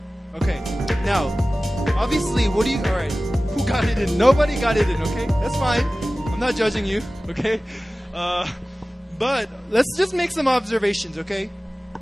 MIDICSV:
0, 0, Header, 1, 7, 480
1, 0, Start_track
1, 0, Key_signature, -2, "minor"
1, 0, Tempo, 487805
1, 406, Time_signature, 4, 2, 24, 8
1, 9190, End_track
2, 0, Start_track
2, 0, Title_t, "Flute"
2, 0, Program_c, 0, 73
2, 408, Note_on_c, 0, 79, 86
2, 888, Note_on_c, 0, 82, 102
2, 903, Note_off_c, 0, 79, 0
2, 1361, Note_off_c, 0, 82, 0
2, 1367, Note_on_c, 0, 82, 111
2, 1813, Note_off_c, 0, 82, 0
2, 1848, Note_on_c, 0, 84, 111
2, 2226, Note_on_c, 0, 82, 102
2, 2241, Note_off_c, 0, 84, 0
2, 2705, Note_off_c, 0, 82, 0
2, 4248, Note_on_c, 0, 79, 89
2, 4694, Note_off_c, 0, 79, 0
2, 4729, Note_on_c, 0, 82, 98
2, 5174, Note_off_c, 0, 82, 0
2, 5207, Note_on_c, 0, 82, 116
2, 5686, Note_on_c, 0, 84, 114
2, 5700, Note_off_c, 0, 82, 0
2, 6058, Note_off_c, 0, 84, 0
2, 6064, Note_on_c, 0, 82, 104
2, 6511, Note_off_c, 0, 82, 0
2, 9190, End_track
3, 0, Start_track
3, 0, Title_t, "Kalimba"
3, 0, Program_c, 1, 108
3, 408, Note_on_c, 1, 67, 86
3, 482, Note_off_c, 1, 67, 0
3, 647, Note_on_c, 1, 67, 70
3, 721, Note_off_c, 1, 67, 0
3, 1367, Note_on_c, 1, 77, 81
3, 1498, Note_off_c, 1, 77, 0
3, 1504, Note_on_c, 1, 74, 72
3, 1601, Note_off_c, 1, 74, 0
3, 1607, Note_on_c, 1, 77, 78
3, 1681, Note_off_c, 1, 77, 0
3, 1745, Note_on_c, 1, 77, 80
3, 1837, Note_off_c, 1, 77, 0
3, 1985, Note_on_c, 1, 70, 103
3, 2077, Note_off_c, 1, 70, 0
3, 2086, Note_on_c, 1, 65, 100
3, 2161, Note_off_c, 1, 65, 0
3, 2224, Note_on_c, 1, 67, 101
3, 2316, Note_off_c, 1, 67, 0
3, 2327, Note_on_c, 1, 67, 81
3, 2401, Note_off_c, 1, 67, 0
3, 2567, Note_on_c, 1, 67, 76
3, 2641, Note_off_c, 1, 67, 0
3, 3288, Note_on_c, 1, 77, 79
3, 3418, Note_off_c, 1, 77, 0
3, 3425, Note_on_c, 1, 74, 74
3, 3522, Note_off_c, 1, 74, 0
3, 3528, Note_on_c, 1, 77, 75
3, 3602, Note_off_c, 1, 77, 0
3, 3666, Note_on_c, 1, 77, 74
3, 3757, Note_off_c, 1, 77, 0
3, 3905, Note_on_c, 1, 70, 109
3, 3997, Note_off_c, 1, 70, 0
3, 4008, Note_on_c, 1, 65, 101
3, 4082, Note_off_c, 1, 65, 0
3, 4146, Note_on_c, 1, 67, 96
3, 4237, Note_off_c, 1, 67, 0
3, 4248, Note_on_c, 1, 63, 90
3, 4322, Note_off_c, 1, 63, 0
3, 4488, Note_on_c, 1, 63, 80
3, 4561, Note_off_c, 1, 63, 0
3, 5208, Note_on_c, 1, 74, 86
3, 5338, Note_off_c, 1, 74, 0
3, 5346, Note_on_c, 1, 70, 75
3, 5442, Note_off_c, 1, 70, 0
3, 5450, Note_on_c, 1, 74, 77
3, 5523, Note_off_c, 1, 74, 0
3, 5588, Note_on_c, 1, 74, 80
3, 5678, Note_off_c, 1, 74, 0
3, 5827, Note_on_c, 1, 67, 107
3, 5918, Note_off_c, 1, 67, 0
3, 5930, Note_on_c, 1, 62, 99
3, 6002, Note_off_c, 1, 62, 0
3, 6066, Note_on_c, 1, 63, 103
3, 6157, Note_off_c, 1, 63, 0
3, 6167, Note_on_c, 1, 63, 84
3, 6241, Note_off_c, 1, 63, 0
3, 6409, Note_on_c, 1, 63, 77
3, 6482, Note_off_c, 1, 63, 0
3, 7128, Note_on_c, 1, 74, 79
3, 7258, Note_off_c, 1, 74, 0
3, 7266, Note_on_c, 1, 70, 74
3, 7363, Note_off_c, 1, 70, 0
3, 7369, Note_on_c, 1, 67, 81
3, 7442, Note_off_c, 1, 67, 0
3, 7507, Note_on_c, 1, 63, 80
3, 7561, Note_off_c, 1, 63, 0
3, 7610, Note_on_c, 1, 74, 85
3, 7739, Note_off_c, 1, 74, 0
3, 7747, Note_on_c, 1, 63, 76
3, 7838, Note_off_c, 1, 63, 0
3, 7850, Note_on_c, 1, 75, 76
3, 7922, Note_off_c, 1, 75, 0
3, 7986, Note_on_c, 1, 75, 79
3, 8077, Note_off_c, 1, 75, 0
3, 9190, End_track
4, 0, Start_track
4, 0, Title_t, "Tine electric piano"
4, 0, Program_c, 2, 4
4, 407, Note_on_c, 2, 58, 94
4, 407, Note_on_c, 2, 69, 83
4, 407, Note_on_c, 2, 77, 99
4, 408, Note_on_c, 2, 67, 85
4, 1102, Note_off_c, 2, 58, 0
4, 1102, Note_off_c, 2, 69, 0
4, 1102, Note_off_c, 2, 77, 0
4, 1103, Note_off_c, 2, 67, 0
4, 1128, Note_on_c, 2, 57, 64
4, 1129, Note_on_c, 2, 58, 67
4, 1129, Note_on_c, 2, 67, 63
4, 1129, Note_on_c, 2, 77, 79
4, 2303, Note_off_c, 2, 57, 0
4, 2303, Note_off_c, 2, 58, 0
4, 2303, Note_off_c, 2, 67, 0
4, 2303, Note_off_c, 2, 77, 0
4, 2327, Note_on_c, 2, 57, 83
4, 2327, Note_on_c, 2, 58, 93
4, 2327, Note_on_c, 2, 67, 83
4, 2327, Note_on_c, 2, 77, 96
4, 3022, Note_off_c, 2, 57, 0
4, 3022, Note_off_c, 2, 58, 0
4, 3022, Note_off_c, 2, 67, 0
4, 3022, Note_off_c, 2, 77, 0
4, 3045, Note_on_c, 2, 58, 73
4, 3045, Note_on_c, 2, 69, 62
4, 3046, Note_on_c, 2, 67, 67
4, 3046, Note_on_c, 2, 77, 77
4, 4221, Note_off_c, 2, 58, 0
4, 4222, Note_off_c, 2, 67, 0
4, 4222, Note_off_c, 2, 69, 0
4, 4222, Note_off_c, 2, 77, 0
4, 4246, Note_on_c, 2, 63, 94
4, 4246, Note_on_c, 2, 65, 88
4, 4247, Note_on_c, 2, 70, 83
4, 4247, Note_on_c, 2, 77, 106
4, 4942, Note_off_c, 2, 63, 0
4, 4942, Note_off_c, 2, 65, 0
4, 4942, Note_off_c, 2, 70, 0
4, 4942, Note_off_c, 2, 77, 0
4, 4966, Note_on_c, 2, 70, 62
4, 4967, Note_on_c, 2, 63, 70
4, 4967, Note_on_c, 2, 65, 64
4, 4967, Note_on_c, 2, 77, 76
4, 6142, Note_off_c, 2, 63, 0
4, 6142, Note_off_c, 2, 65, 0
4, 6142, Note_off_c, 2, 70, 0
4, 6142, Note_off_c, 2, 77, 0
4, 6166, Note_on_c, 2, 63, 97
4, 6166, Note_on_c, 2, 70, 86
4, 6166, Note_on_c, 2, 77, 105
4, 6167, Note_on_c, 2, 65, 88
4, 6862, Note_off_c, 2, 63, 0
4, 6862, Note_off_c, 2, 65, 0
4, 6862, Note_off_c, 2, 70, 0
4, 6862, Note_off_c, 2, 77, 0
4, 6887, Note_on_c, 2, 63, 67
4, 6887, Note_on_c, 2, 65, 62
4, 6887, Note_on_c, 2, 70, 66
4, 6887, Note_on_c, 2, 77, 79
4, 8062, Note_off_c, 2, 63, 0
4, 8062, Note_off_c, 2, 65, 0
4, 8062, Note_off_c, 2, 70, 0
4, 8062, Note_off_c, 2, 77, 0
4, 9190, End_track
5, 0, Start_track
5, 0, Title_t, "Analog synth pad"
5, 0, Program_c, 3, 89
5, 406, Note_on_c, 3, 46, 76
5, 407, Note_on_c, 3, 53, 84
5, 407, Note_on_c, 3, 67, 92
5, 4208, Note_off_c, 3, 67, 0
5, 4245, Note_on_c, 3, 51, 84
5, 4245, Note_on_c, 3, 65, 93
5, 8047, Note_off_c, 3, 46, 0
5, 8047, Note_off_c, 3, 53, 0
5, 8048, Note_off_c, 3, 51, 0
5, 8048, Note_off_c, 3, 65, 0
5, 9190, End_track
6, 0, Start_track
6, 0, Title_t, "Detuned saw bass"
6, 0, Program_c, 4, 39
6, 406, Note_on_c, 4, 31, 97
6, 1799, Note_off_c, 4, 31, 0
6, 1846, Note_on_c, 4, 31, 99
6, 2640, Note_off_c, 4, 31, 0
6, 2703, Note_on_c, 4, 31, 85
6, 3478, Note_off_c, 4, 31, 0
6, 3525, Note_on_c, 4, 36, 89
6, 4198, Note_off_c, 4, 36, 0
6, 4245, Note_on_c, 4, 31, 94
6, 5638, Note_off_c, 4, 31, 0
6, 5686, Note_on_c, 4, 31, 100
6, 6480, Note_off_c, 4, 31, 0
6, 6545, Note_on_c, 4, 31, 81
6, 7319, Note_off_c, 4, 31, 0
6, 7366, Note_on_c, 4, 29, 102
6, 8039, Note_off_c, 4, 29, 0
6, 9190, End_track
7, 0, Start_track
7, 0, Title_t, "Drums"
7, 406, Note_on_c, 9, 36, 121
7, 406, Note_on_c, 9, 64, 109
7, 408, Note_on_c, 9, 63, 91
7, 410, Note_on_c, 9, 82, 47
7, 504, Note_off_c, 9, 64, 0
7, 505, Note_off_c, 9, 36, 0
7, 506, Note_off_c, 9, 63, 0
7, 509, Note_off_c, 9, 82, 0
7, 545, Note_on_c, 9, 82, 27
7, 643, Note_off_c, 9, 82, 0
7, 645, Note_on_c, 9, 82, 88
7, 647, Note_on_c, 9, 46, 96
7, 647, Note_on_c, 9, 63, 106
7, 744, Note_off_c, 9, 82, 0
7, 745, Note_off_c, 9, 46, 0
7, 746, Note_off_c, 9, 63, 0
7, 783, Note_on_c, 9, 64, 97
7, 791, Note_on_c, 9, 82, 36
7, 882, Note_off_c, 9, 64, 0
7, 886, Note_on_c, 9, 36, 118
7, 887, Note_off_c, 9, 82, 0
7, 887, Note_on_c, 9, 37, 107
7, 887, Note_on_c, 9, 39, 108
7, 887, Note_on_c, 9, 63, 61
7, 887, Note_on_c, 9, 82, 55
7, 985, Note_off_c, 9, 36, 0
7, 985, Note_off_c, 9, 37, 0
7, 985, Note_off_c, 9, 39, 0
7, 985, Note_off_c, 9, 63, 0
7, 985, Note_off_c, 9, 82, 0
7, 1021, Note_on_c, 9, 82, 28
7, 1026, Note_on_c, 9, 37, 62
7, 1026, Note_on_c, 9, 45, 80
7, 1119, Note_off_c, 9, 82, 0
7, 1124, Note_off_c, 9, 37, 0
7, 1124, Note_off_c, 9, 45, 0
7, 1125, Note_on_c, 9, 82, 102
7, 1128, Note_on_c, 9, 46, 92
7, 1131, Note_on_c, 9, 64, 102
7, 1132, Note_on_c, 9, 63, 66
7, 1224, Note_off_c, 9, 82, 0
7, 1227, Note_off_c, 9, 46, 0
7, 1230, Note_off_c, 9, 63, 0
7, 1230, Note_off_c, 9, 64, 0
7, 1264, Note_on_c, 9, 82, 40
7, 1362, Note_off_c, 9, 82, 0
7, 1366, Note_on_c, 9, 36, 104
7, 1367, Note_on_c, 9, 82, 57
7, 1368, Note_on_c, 9, 45, 85
7, 1464, Note_off_c, 9, 36, 0
7, 1466, Note_off_c, 9, 45, 0
7, 1466, Note_off_c, 9, 82, 0
7, 1505, Note_on_c, 9, 82, 24
7, 1603, Note_off_c, 9, 82, 0
7, 1607, Note_on_c, 9, 45, 82
7, 1607, Note_on_c, 9, 46, 94
7, 1617, Note_on_c, 9, 82, 95
7, 1705, Note_off_c, 9, 45, 0
7, 1705, Note_off_c, 9, 46, 0
7, 1716, Note_off_c, 9, 82, 0
7, 1744, Note_on_c, 9, 82, 38
7, 1749, Note_on_c, 9, 63, 94
7, 1842, Note_off_c, 9, 82, 0
7, 1846, Note_on_c, 9, 36, 124
7, 1846, Note_on_c, 9, 37, 106
7, 1846, Note_on_c, 9, 39, 105
7, 1848, Note_off_c, 9, 63, 0
7, 1850, Note_on_c, 9, 82, 55
7, 1944, Note_off_c, 9, 36, 0
7, 1944, Note_off_c, 9, 37, 0
7, 1944, Note_off_c, 9, 39, 0
7, 1948, Note_off_c, 9, 82, 0
7, 1990, Note_on_c, 9, 82, 27
7, 2081, Note_off_c, 9, 82, 0
7, 2081, Note_on_c, 9, 82, 93
7, 2086, Note_on_c, 9, 63, 109
7, 2087, Note_on_c, 9, 46, 94
7, 2089, Note_on_c, 9, 64, 113
7, 2179, Note_off_c, 9, 82, 0
7, 2185, Note_off_c, 9, 46, 0
7, 2185, Note_off_c, 9, 63, 0
7, 2187, Note_off_c, 9, 64, 0
7, 2224, Note_on_c, 9, 82, 42
7, 2323, Note_off_c, 9, 82, 0
7, 2326, Note_on_c, 9, 36, 125
7, 2327, Note_on_c, 9, 82, 54
7, 2328, Note_on_c, 9, 63, 91
7, 2329, Note_on_c, 9, 64, 104
7, 2424, Note_off_c, 9, 36, 0
7, 2425, Note_off_c, 9, 82, 0
7, 2427, Note_off_c, 9, 63, 0
7, 2428, Note_off_c, 9, 64, 0
7, 2463, Note_on_c, 9, 82, 28
7, 2561, Note_off_c, 9, 82, 0
7, 2565, Note_on_c, 9, 82, 105
7, 2566, Note_on_c, 9, 46, 98
7, 2570, Note_on_c, 9, 63, 102
7, 2663, Note_off_c, 9, 82, 0
7, 2665, Note_off_c, 9, 46, 0
7, 2668, Note_off_c, 9, 63, 0
7, 2705, Note_on_c, 9, 64, 98
7, 2707, Note_on_c, 9, 82, 37
7, 2803, Note_off_c, 9, 64, 0
7, 2803, Note_on_c, 9, 63, 58
7, 2805, Note_off_c, 9, 82, 0
7, 2806, Note_on_c, 9, 36, 127
7, 2808, Note_on_c, 9, 37, 104
7, 2808, Note_on_c, 9, 39, 106
7, 2808, Note_on_c, 9, 82, 57
7, 2901, Note_off_c, 9, 63, 0
7, 2904, Note_off_c, 9, 36, 0
7, 2906, Note_off_c, 9, 37, 0
7, 2906, Note_off_c, 9, 39, 0
7, 2906, Note_off_c, 9, 82, 0
7, 2940, Note_on_c, 9, 82, 26
7, 2946, Note_on_c, 9, 37, 63
7, 2946, Note_on_c, 9, 45, 79
7, 3038, Note_off_c, 9, 82, 0
7, 3044, Note_off_c, 9, 37, 0
7, 3044, Note_off_c, 9, 45, 0
7, 3046, Note_on_c, 9, 64, 92
7, 3047, Note_on_c, 9, 63, 70
7, 3048, Note_on_c, 9, 46, 95
7, 3050, Note_on_c, 9, 82, 95
7, 3145, Note_off_c, 9, 64, 0
7, 3146, Note_off_c, 9, 63, 0
7, 3147, Note_off_c, 9, 46, 0
7, 3148, Note_off_c, 9, 82, 0
7, 3192, Note_on_c, 9, 82, 39
7, 3286, Note_on_c, 9, 36, 113
7, 3290, Note_off_c, 9, 82, 0
7, 3290, Note_on_c, 9, 82, 57
7, 3384, Note_off_c, 9, 36, 0
7, 3388, Note_off_c, 9, 82, 0
7, 3424, Note_on_c, 9, 82, 28
7, 3522, Note_off_c, 9, 82, 0
7, 3524, Note_on_c, 9, 82, 92
7, 3528, Note_on_c, 9, 45, 84
7, 3528, Note_on_c, 9, 46, 99
7, 3622, Note_off_c, 9, 82, 0
7, 3627, Note_off_c, 9, 45, 0
7, 3627, Note_off_c, 9, 46, 0
7, 3669, Note_on_c, 9, 82, 40
7, 3764, Note_on_c, 9, 63, 83
7, 3766, Note_on_c, 9, 36, 124
7, 3768, Note_off_c, 9, 82, 0
7, 3768, Note_on_c, 9, 37, 109
7, 3768, Note_on_c, 9, 39, 101
7, 3768, Note_on_c, 9, 45, 73
7, 3769, Note_on_c, 9, 82, 55
7, 3863, Note_off_c, 9, 63, 0
7, 3864, Note_off_c, 9, 36, 0
7, 3866, Note_off_c, 9, 37, 0
7, 3866, Note_off_c, 9, 39, 0
7, 3866, Note_off_c, 9, 45, 0
7, 3867, Note_off_c, 9, 82, 0
7, 3905, Note_on_c, 9, 39, 31
7, 3907, Note_on_c, 9, 82, 26
7, 4004, Note_off_c, 9, 39, 0
7, 4006, Note_off_c, 9, 82, 0
7, 4008, Note_on_c, 9, 46, 93
7, 4012, Note_on_c, 9, 82, 98
7, 4106, Note_off_c, 9, 46, 0
7, 4111, Note_off_c, 9, 82, 0
7, 4156, Note_on_c, 9, 82, 42
7, 4242, Note_off_c, 9, 82, 0
7, 4242, Note_on_c, 9, 82, 55
7, 4246, Note_on_c, 9, 36, 121
7, 4246, Note_on_c, 9, 64, 114
7, 4248, Note_on_c, 9, 63, 91
7, 4341, Note_off_c, 9, 82, 0
7, 4344, Note_off_c, 9, 36, 0
7, 4345, Note_off_c, 9, 64, 0
7, 4346, Note_off_c, 9, 63, 0
7, 4385, Note_on_c, 9, 82, 29
7, 4484, Note_off_c, 9, 82, 0
7, 4487, Note_on_c, 9, 63, 104
7, 4488, Note_on_c, 9, 46, 95
7, 4494, Note_on_c, 9, 82, 101
7, 4586, Note_off_c, 9, 46, 0
7, 4586, Note_off_c, 9, 63, 0
7, 4592, Note_off_c, 9, 82, 0
7, 4627, Note_on_c, 9, 82, 40
7, 4634, Note_on_c, 9, 64, 87
7, 4726, Note_off_c, 9, 82, 0
7, 4726, Note_on_c, 9, 36, 127
7, 4728, Note_on_c, 9, 37, 114
7, 4728, Note_on_c, 9, 39, 99
7, 4729, Note_on_c, 9, 82, 51
7, 4730, Note_on_c, 9, 63, 68
7, 4732, Note_off_c, 9, 64, 0
7, 4824, Note_off_c, 9, 36, 0
7, 4826, Note_off_c, 9, 37, 0
7, 4826, Note_off_c, 9, 39, 0
7, 4828, Note_off_c, 9, 63, 0
7, 4828, Note_off_c, 9, 82, 0
7, 4866, Note_on_c, 9, 37, 65
7, 4866, Note_on_c, 9, 45, 77
7, 4872, Note_on_c, 9, 82, 26
7, 4964, Note_off_c, 9, 37, 0
7, 4964, Note_off_c, 9, 45, 0
7, 4968, Note_on_c, 9, 46, 95
7, 4969, Note_on_c, 9, 64, 90
7, 4971, Note_off_c, 9, 82, 0
7, 4971, Note_on_c, 9, 63, 75
7, 4973, Note_on_c, 9, 82, 100
7, 5067, Note_off_c, 9, 46, 0
7, 5068, Note_off_c, 9, 64, 0
7, 5070, Note_off_c, 9, 63, 0
7, 5072, Note_off_c, 9, 82, 0
7, 5104, Note_on_c, 9, 82, 44
7, 5203, Note_off_c, 9, 82, 0
7, 5206, Note_on_c, 9, 36, 121
7, 5206, Note_on_c, 9, 82, 60
7, 5208, Note_on_c, 9, 45, 85
7, 5305, Note_off_c, 9, 36, 0
7, 5305, Note_off_c, 9, 82, 0
7, 5306, Note_off_c, 9, 45, 0
7, 5352, Note_on_c, 9, 82, 28
7, 5448, Note_on_c, 9, 45, 80
7, 5448, Note_on_c, 9, 46, 92
7, 5449, Note_off_c, 9, 82, 0
7, 5449, Note_on_c, 9, 82, 90
7, 5547, Note_off_c, 9, 45, 0
7, 5547, Note_off_c, 9, 46, 0
7, 5547, Note_off_c, 9, 82, 0
7, 5577, Note_on_c, 9, 82, 40
7, 5586, Note_on_c, 9, 63, 94
7, 5676, Note_off_c, 9, 82, 0
7, 5682, Note_on_c, 9, 82, 55
7, 5684, Note_off_c, 9, 63, 0
7, 5686, Note_on_c, 9, 36, 127
7, 5688, Note_on_c, 9, 37, 114
7, 5688, Note_on_c, 9, 39, 95
7, 5780, Note_off_c, 9, 82, 0
7, 5784, Note_off_c, 9, 36, 0
7, 5786, Note_off_c, 9, 37, 0
7, 5786, Note_off_c, 9, 39, 0
7, 5821, Note_on_c, 9, 82, 30
7, 5920, Note_off_c, 9, 82, 0
7, 5923, Note_on_c, 9, 63, 106
7, 5927, Note_on_c, 9, 46, 96
7, 5927, Note_on_c, 9, 82, 92
7, 5929, Note_on_c, 9, 64, 100
7, 6022, Note_off_c, 9, 63, 0
7, 6025, Note_off_c, 9, 46, 0
7, 6025, Note_off_c, 9, 82, 0
7, 6028, Note_off_c, 9, 64, 0
7, 6066, Note_on_c, 9, 82, 41
7, 6160, Note_on_c, 9, 63, 103
7, 6164, Note_off_c, 9, 82, 0
7, 6166, Note_on_c, 9, 36, 120
7, 6168, Note_on_c, 9, 64, 104
7, 6170, Note_on_c, 9, 82, 58
7, 6259, Note_off_c, 9, 63, 0
7, 6265, Note_off_c, 9, 36, 0
7, 6266, Note_off_c, 9, 64, 0
7, 6269, Note_off_c, 9, 82, 0
7, 6304, Note_on_c, 9, 82, 29
7, 6402, Note_off_c, 9, 82, 0
7, 6405, Note_on_c, 9, 82, 98
7, 6407, Note_on_c, 9, 46, 91
7, 6410, Note_on_c, 9, 63, 104
7, 6503, Note_off_c, 9, 82, 0
7, 6505, Note_off_c, 9, 46, 0
7, 6509, Note_off_c, 9, 63, 0
7, 6549, Note_on_c, 9, 64, 89
7, 6549, Note_on_c, 9, 82, 40
7, 6646, Note_on_c, 9, 36, 127
7, 6647, Note_off_c, 9, 82, 0
7, 6647, Note_on_c, 9, 37, 108
7, 6647, Note_on_c, 9, 39, 93
7, 6648, Note_off_c, 9, 64, 0
7, 6648, Note_on_c, 9, 63, 65
7, 6652, Note_on_c, 9, 82, 53
7, 6745, Note_off_c, 9, 36, 0
7, 6746, Note_off_c, 9, 37, 0
7, 6746, Note_off_c, 9, 39, 0
7, 6746, Note_off_c, 9, 63, 0
7, 6750, Note_off_c, 9, 82, 0
7, 6783, Note_on_c, 9, 82, 29
7, 6785, Note_on_c, 9, 37, 63
7, 6785, Note_on_c, 9, 45, 77
7, 6880, Note_on_c, 9, 63, 75
7, 6881, Note_off_c, 9, 82, 0
7, 6883, Note_off_c, 9, 37, 0
7, 6883, Note_off_c, 9, 45, 0
7, 6887, Note_on_c, 9, 82, 93
7, 6888, Note_on_c, 9, 46, 90
7, 6891, Note_on_c, 9, 64, 86
7, 6979, Note_off_c, 9, 63, 0
7, 6985, Note_off_c, 9, 82, 0
7, 6987, Note_off_c, 9, 46, 0
7, 6989, Note_off_c, 9, 64, 0
7, 7033, Note_on_c, 9, 82, 43
7, 7126, Note_on_c, 9, 36, 113
7, 7130, Note_off_c, 9, 82, 0
7, 7130, Note_on_c, 9, 82, 57
7, 7225, Note_off_c, 9, 36, 0
7, 7228, Note_off_c, 9, 82, 0
7, 7265, Note_on_c, 9, 82, 26
7, 7363, Note_off_c, 9, 82, 0
7, 7367, Note_on_c, 9, 45, 86
7, 7367, Note_on_c, 9, 46, 89
7, 7368, Note_on_c, 9, 82, 103
7, 7466, Note_off_c, 9, 45, 0
7, 7466, Note_off_c, 9, 46, 0
7, 7466, Note_off_c, 9, 82, 0
7, 7509, Note_on_c, 9, 82, 46
7, 7607, Note_on_c, 9, 36, 126
7, 7608, Note_off_c, 9, 82, 0
7, 7608, Note_on_c, 9, 82, 63
7, 7609, Note_on_c, 9, 37, 115
7, 7609, Note_on_c, 9, 39, 94
7, 7609, Note_on_c, 9, 45, 78
7, 7617, Note_on_c, 9, 63, 81
7, 7705, Note_off_c, 9, 36, 0
7, 7706, Note_off_c, 9, 82, 0
7, 7707, Note_off_c, 9, 37, 0
7, 7707, Note_off_c, 9, 39, 0
7, 7707, Note_off_c, 9, 45, 0
7, 7716, Note_off_c, 9, 63, 0
7, 7746, Note_on_c, 9, 39, 30
7, 7748, Note_on_c, 9, 82, 29
7, 7845, Note_off_c, 9, 39, 0
7, 7846, Note_off_c, 9, 82, 0
7, 7848, Note_on_c, 9, 46, 91
7, 7850, Note_on_c, 9, 82, 89
7, 7946, Note_off_c, 9, 46, 0
7, 7948, Note_off_c, 9, 82, 0
7, 7984, Note_on_c, 9, 82, 43
7, 8082, Note_off_c, 9, 82, 0
7, 9190, End_track
0, 0, End_of_file